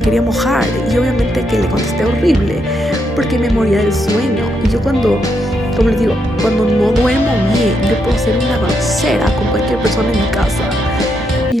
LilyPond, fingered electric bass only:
\new Staff \with { instrumentName = "Fingered electric bass" } { \clef bass \time 4/4 \key g \minor \tempo 4 = 104 bes,,8 bes,,8 bes,,8 bes,,8 bes,,8 bes,,8 d,8 d,8 | ees,8 ees,8 ees,8 ees,8 ees,8 ees,8 g,8 f,,8 | g,,8 g,,8 g,,8 g,,8 g,,8 g,,8 b,,8 g,,8 | \key c \mixolydian bes,,8 bes,,8 bes,,8 bes,,8 bes,,8 c,8 bes,,8 a,,8 |
bes,,8 bes,,8 bes,,8 bes,,8 bes,,8 c,8 bes,,8 a,,8 | }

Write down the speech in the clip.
quería mojar. Y obviamente que le contesté horrible porque me moría del sueño. Y yo cuando como les digo, cuando no duermo bien, yo puedo ser una grosera con cualquier persona en mi casa. Y